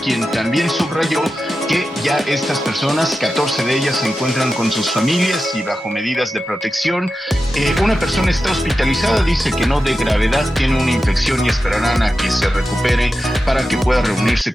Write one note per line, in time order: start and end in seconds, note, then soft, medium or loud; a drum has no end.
0.00 0.19 C#2 medium
0.00 0.53 C#3 medium
0.00 0.53 E3 medium
0.00 5.41 E3 medium
0.00 0.54 G#3 medium
0.00 3.55 G#3 medium
0.00 5.41 C#4 medium
0.00 0.54 E4 medium
0.00 riser medium
0.10 snare medium
0.10 open hi-hat loud
0.21 0.66 C#2 loud
0.21 0.65 E4 medium
0.21 0.65 G#4 medium
0.21 0.65 E5 medium
0.21 0.65 E6 medium
0.21 closed hi-hat soft
0.21 shaker medium
0.33 kick loud
0.33 snare medium
0.33 closed hi-hat soft
0.33 shaker medium
0.45 0.58 C#5 medium
0.45 closed hi-hat soft
0.45 shaker soft
0.55 0.77 C#3 medium
0.55 0.78 E3 medium
0.55 0.78 G#3 medium
0.55 0.78 E4 medium
0.55 snare medium
0.55 open hi-hat medium
0.68 0.77 C#2 loud
0.68 0.78 E4 medium
0.68 0.78 G#4 medium
0.68 0.78 C#5 medium
0.68 0.78 C#6 medium
0.68 closed hi-hat soft
0.68 shaker medium
0.78 1.12 C#2 loud
0.78 1.46 C#3 medium
0.78 1.46 E3 medium
0.78 1.47 G#3 medium
0.78 0.95 E4 medium
0.78 1.47 E4 medium
0.78 0.95 G#4 medium
0.78 0.95 C#5 loud
0.78 0.95 C#6 loud
0.78 kick loud
0.78 snare medium
0.78 closed hi-hat soft
0.78 shaker medium
0.91 closed hi-hat soft
0.91 shaker soft
1.03 snare medium
1.03 open hi-hat loud
1.15 1.59 C#2 medium
1.15 1.58 E4 medium
1.15 1.58 G#4 medium
1.15 1.58 E5 medium
1.15 1.58 E6 medium
1.15 closed hi-hat soft
1.15 shaker medium
1.26 kick loud
1.26 snare medium
1.26 closed hi-hat medium
1.26 shaker medium
1.38 1.51 C#5 medium
1.38 closed hi-hat soft
1.38 shaker soft
1.48 1.70 C#3 medium
1.48 1.71 E3 medium
1.48 1.71 G#3 medium
1.48 1.71 E4 medium
1.48 snare medium
1.48 open hi-hat medium
1.61 1.70 C#2 medium
1.61 1.71 E4 medium
1.61 1.71 G#4 medium
1.61 1.71 C#5 medium
1.61 1.71 C#6 medium
1.61 closed hi-hat medium
1.61 shaker medium
1.71 2.05 C#2 loud
1.71 2.39 C#3 medium
1.71 2.39 E3 medium
1.71 2.40 G#3 medium
1.71 1.88 E4 medium
1.71 2.40 E4 medium
1.71 1.88 G#4 medium
1.71 1.88 C#5 loud
1.71 1.88 C#6 loud
1.71 kick loud
1.71 snare medium
1.71 closed hi-hat soft
1.71 shaker medium
1.84 closed hi-hat soft
1.84 shaker soft
1.96 snare medium
1.96 open hi-hat loud
2.08 2.52 C#2 medium
2.08 2.51 E4 medium
2.08 2.51 G#4 medium
2.08 2.51 E5 medium
2.08 2.51 E6 medium
2.08 closed hi-hat medium
2.08 shaker medium
2.19 kick loud
2.19 snare medium
2.19 closed hi-hat medium
2.19 shaker medium
2.31 2.44 C#5 medium
2.31 closed hi-hat soft
2.31 shaker soft
2.41 2.63 C#3 medium
2.41 2.64 E3 medium
2.41 2.64 G#3 medium
2.41 2.64 E4 medium
2.41 snare medium
2.41 open hi-hat medium
2.54 2.63 C#2 loud
2.54 2.64 E4 medium
2.54 2.64 G#4 medium
2.54 2.64 C#5 medium
2.54 2.64 C#6 medium
2.54 closed hi-hat medium
2.54 shaker medium
2.64 2.98 C#2 loud
2.64 3.32 C#3 medium
2.64 3.32 E3 medium
2.64 3.33 G#3 medium
2.64 2.81 E4 medium
2.64 3.33 E4 medium
2.64 2.81 G#4 medium
2.64 2.81 C#5 loud
2.64 2.81 C#6 loud
2.64 kick loud
2.64 snare medium
2.64 closed hi-hat medium
2.64 shaker medium
2.77 closed hi-hat soft
2.77 shaker soft
2.89 snare medium
2.89 open hi-hat loud
3.01 3.45 C#2 loud
3.01 3.44 E4 medium
3.01 3.44 G#4 medium
3.01 3.44 E5 medium
3.01 3.44 E6 loud
3.01 closed hi-hat medium
3.01 shaker medium
3.12 kick loud
3.12 snare medium
3.12 closed hi-hat medium
3.12 shaker medium
3.24 3.37 C#5 medium
3.24 closed hi-hat soft
3.24 shaker soft
3.34 3.56 C#3 medium
3.34 3.57 E3 medium
3.34 3.57 G#3 medium
3.34 3.57 E4 medium
3.34 snare medium
3.34 open hi-hat medium
3.47 3.56 C#2 loud
3.47 3.57 E4 medium
3.47 3.57 G#4 medium
3.47 3.57 C#5 medium
3.47 3.57 C#6 medium
3.47 closed hi-hat medium
3.47 shaker medium
3.58 3.91 A1 loud
3.58 4.03 C#3 medium
3.58 4.03 E3 medium
3.58 4.04 G#3 medium
3.58 3.74 E4 medium
3.58 4.04 E4 medium
3.58 3.74 G#4 medium
3.58 3.74 C#5 loud
3.58 3.72 C#5 medium
3.58 3.74 C#6 loud
3.58 kick loud
3.58 snare medium
3.58 closed hi-hat medium
3.58 shaker medium
3.70 snare medium
3.70 closed hi-hat soft
3.70 shaker soft
3.82 snare medium
3.82 open hi-hat loud
3.94 4.03 A1 loud
3.94 4.03 E4 medium
3.94 4.03 G#4 medium
3.94 4.03 E5 medium
3.94 4.03 E6 medium
3.94 snare medium
3.94 closed hi-hat medium
3.94 shaker medium
4.04 4.38 A1 loud
4.04 4.49 C#3 medium
4.04 4.50 E3 medium
4.04 4.50 G#3 medium
4.04 4.21 E4 loud
4.04 4.21 G#4 medium
4.04 4.21 C#5 loud
4.04 4.18 C#5 medium
4.04 4.21 C#6 loud
4.04 kick loud
4.04 snare loud
4.04 closed hi-hat medium
4.04 shaker medium
4.17 snare medium
4.17 closed hi-hat soft
4.17 shaker soft
4.29 snare loud
4.29 open hi-hat medium
4.40 4.49 A1 loud
4.40 4.50 E4 medium
4.40 4.50 G#4 medium
4.40 4.50 E5 loud
4.40 4.50 E6 medium
4.40 snare medium
4.40 closed hi-hat medium
4.40 shaker medium
4.51 4.84 A1 loud
4.51 4.96 C#3 medium
4.51 4.96 E3 medium
4.51 4.97 G#3 medium
4.51 4.67 E4 loud
4.51 4.97 E4 medium
4.51 4.67 G#4 medium
4.51 4.65 C#5 medium
4.51 4.67 C#5 loud
4.51 4.67 C#6 loud
4.51 kick loud
4.51 snare loud
4.51 closed hi-hat medium
4.51 shaker medium
4.63 snare medium
4.63 closed hi-hat soft
4.63 shaker soft
4.75 snare loud
4.75 open hi-hat loud
4.87 4.96 A1 loud
4.87 4.96 E4 medium
4.87 4.96 G#4 medium
4.87 4.96 E5 medium
4.87 4.96 E6 medium
4.87 snare medium
4.87 closed hi-hat medium
4.87 shaker medium
4.97 5.31 A1 loud
4.97 5.42 C#3 medium
4.97 5.43 E3 medium
4.97 5.43 G#3 medium
4.97 5.14 E4 loud
4.97 5.44 E4 medium
4.97 5.14 G#4 medium
4.97 5.11 C#5 medium
4.97 5.14 C#5 loud
4.97 5.14 C#6 loud
4.97 kick loud
4.97 snare loud
4.97 closed hi-hat medium
4.97 shaker medium
5.10 snare medium
5.10 closed hi-hat soft
5.10 shaker soft
5.21 snare loud
5.21 open hi-hat medium
5.33 5.42 A1 loud
5.33 5.43 E4 medium
5.33 5.43 G#4 medium
5.33 5.43 E5 loud
5.33 5.43 E6 loud
5.33 snare medium
5.33 closed hi-hat medium
5.33 shaker medium
5.45 5.58 C#5 medium
5.68 5.81 C#5 medium
5.91 6.04 C#5 medium
6.15 6.28 C#5 loud
6.38 6.51 C#5 loud
6.61 6.74 C#5 loud
6.84 6.97 C#5 loud
7.08 7.21 C#5 loud
7.31 7.63 E1 loud
7.31 7.46 E4 loud
7.31 7.46 G#4 medium
7.31 7.46 B4 loud
7.31 7.46 B5 loud
7.31 kick loud
7.31 closed hi-hat medium
7.31 crash loud
7.31 downlifter medium
7.31 shaker medium
7.42 closed hi-hat soft
7.42 shaker soft
7.54 cross-stick medium
7.54 open hi-hat loud
7.66 8.10 E1 loud
7.66 8.09 E4 medium
7.66 8.09 G#4 medium
7.66 8.09 E5 loud
7.66 8.09 E6 medium
7.66 closed hi-hat medium
7.66 shaker medium
7.77 kick loud
7.77 clap loud
7.77 closed hi-hat medium
7.77 shaker medium
7.89 closed hi-hat soft
7.89 shaker soft
8.01 open hi-hat medium
8.12 8.45 E1 loud
8.12 8.44 E4 medium
8.12 8.44 G#4 medium
8.12 8.44 B4 medium
8.12 8.44 B5 medium
8.12 closed hi-hat medium
8.12 shaker medium
8.24 kick loud
8.24 closed hi-hat medium
8.24 shaker medium
8.35 closed hi-hat soft
8.35 shaker soft
8.47 8.80 E1 loud
8.47 8.63 E4 medium
8.47 8.63 G#4 medium
8.47 8.62 E5 medium
8.47 8.63 E6 medium
8.47 cross-stick medium
8.47 clap medium
8.47 open hi-hat loud
8.59 closed hi-hat medium
8.59 shaker medium
8.70 kick loud
8.70 clap loud
8.70 closed hi-hat medium
8.70 shaker medium
8.82 9.15 E1 medium
8.82 9.14 E4 medium
8.82 9.14 G#4 medium
8.82 9.14 B4 loud
8.82 9.14 B5 loud
8.82 closed hi-hat soft
8.82 shaker soft
8.94 open hi-hat medium
9.05 closed hi-hat medium
9.05 shaker medium
9.17 9.49 E1 loud
9.17 9.32 E4 medium
9.17 9.32 G#4 medium
9.17 9.32 B4 loud
9.17 9.32 B5 loud
9.17 kick loud
9.17 closed hi-hat medium
9.17 shaker medium
9.28 closed hi-hat soft
9.28 shaker soft
9.40 cross-stick medium
9.40 open hi-hat loud
9.52 9.96 E1 medium
9.52 9.95 E4 medium
9.52 9.95 G#4 medium
9.52 9.95 E5 medium
9.52 9.95 E6 loud
9.52 closed hi-hat medium
9.52 shaker medium
9.63 kick loud
9.63 clap loud
9.63 closed hi-hat medium
9.63 shaker medium
9.75 closed hi-hat soft
9.75 shaker soft
9.87 open hi-hat loud
9.98 10.31 E1 loud
9.98 10.30 E4 medium
9.98 10.30 G#4 medium
9.98 10.30 B4 medium
9.98 10.30 B5 medium
9.98 closed hi-hat medium
9.98 shaker medium
10.10 kick loud
10.10 closed hi-hat medium
10.10 shaker medium
10.22 closed hi-hat soft
10.22 shaker soft
10.33 10.66 E1 loud
10.33 10.49 E4 medium
10.33 10.49 G#4 medium
10.33 10.49 E5 medium
10.33 10.49 E6 medium
10.33 cross-stick medium
10.33 clap medium
10.33 open hi-hat loud
10.45 closed hi-hat medium
10.45 shaker medium
10.56 kick loud
10.56 clap loud
10.56 closed hi-hat medium
10.56 shaker medium
10.68 11.01 E2 loud
10.68 11.00 E4 medium
10.68 11.00 G#4 medium
10.68 11.00 B4 loud
10.68 11.00 B5 loud
10.68 closed hi-hat soft
10.68 shaker soft
10.80 open hi-hat medium
10.91 closed hi-hat medium
10.91 shaker medium
11.03 11.35 B1 loud
11.03 11.18 D#4 medium
11.03 11.18 F#4 medium
11.03 11.18 B4 loud
11.03 11.18 B5 loud
11.03 kick loud
11.03 closed hi-hat soft
11.03 shaker medium
11.15 closed hi-hat soft
11.15 shaker soft
11.26 cross-stick medium
11.26 open hi-hat loud
11.38 11.82 B1 loud
11.38 11.82 D#4 medium
11.38 11.82 F#4 medium
11.38 11.82 D#5 loud
11.38 11.82 D#6 loud
11.38 closed hi-hat medium
11.38 shaker medium
11.49 kick loud
11.49 clap loud
11.49 closed hi-hat medium
11.49 shaker medium
11.61 closed hi-hat soft
11.61 shaker soft
11.73 open hi-hat loud
11.84 12.17 B1 loud
11.84 12.16 D#4 medium
11.84 12.16 F#4 medium
11.84 12.16 B4 medium
11.84 12.16 B5 medium
11.84 closed hi-hat medium
11.84 shaker medium
11.96 kick loud
11.96 closed hi-hat medium
11.96 shaker medium
12.08 closed hi-hat soft
12.08 shaker soft
12.19 12.52 B1 loud
12.19 12.35 D#4 medium
12.19 12.35 F#4 medium
12.19 12.35 D#5 medium
12.19 12.35 D#6 medium
12.19 cross-stick medium
12.19 clap medium
12.19 open hi-hat loud
12.31 closed hi-hat soft
12.31 shaker medium
12.42 kick loud
12.42 clap loud
12.42 closed hi-hat medium
12.42 shaker medium
12.54 12.87 B1 loud
12.54 12.86 D#4 loud
12.54 12.86 F#4 medium
12.54 12.86 B4 loud
12.54 12.86 B5 loud
12.54 closed hi-hat soft
12.54 shaker soft
12.66 open hi-hat loud
12.77 closed hi-hat medium
12.77 shaker medium
12.89 13.21 B1 loud
12.89 13.04 D#4 loud
12.89 13.04 F#4 medium
12.89 13.04 B4 loud
12.89 13.04 B5 loud
12.89 kick loud
12.89 closed hi-hat soft
12.89 shaker medium
13.01 closed hi-hat soft
13.01 shaker soft
13.12 cross-stick medium
13.12 open hi-hat loud
13.24 13.68 B1 loud
13.24 13.68 D#4 medium
13.24 13.68 F#4 medium
13.24 13.68 D#5 loud
13.24 13.68 D#6 medium
13.24 shaker medium
13.35 kick loud
13.35 clap loud
13.35 closed hi-hat medium
13.35 shaker medium
13.47 closed hi-hat soft
13.47 shaker soft
13.59 open hi-hat loud
13.70 14.15 B1 loud
13.70 14.02 D#4 medium
13.70 14.02 F#4 medium
13.70 14.02 B4 medium
13.70 14.02 B5 medium
13.70 closed hi-hat medium
13.70 shaker medium
13.82 kick loud
13.82 closed hi-hat medium
13.82 shaker medium
13.94 closed hi-hat soft
13.94 shaker soft
14.05 cross-stick medium
14.05 clap medium
14.05 open hi-hat loud
14.17 14.38 B1 loud
14.17 14.32 D#4 medium
14.17 14.32 F#4 medium
14.17 14.32 C#5 medium
14.17 14.32 C#6 loud
14.17 closed hi-hat medium
14.17 shaker medium
14.28 kick loud
14.28 clap loud
14.28 closed hi-hat medium
14.28 shaker medium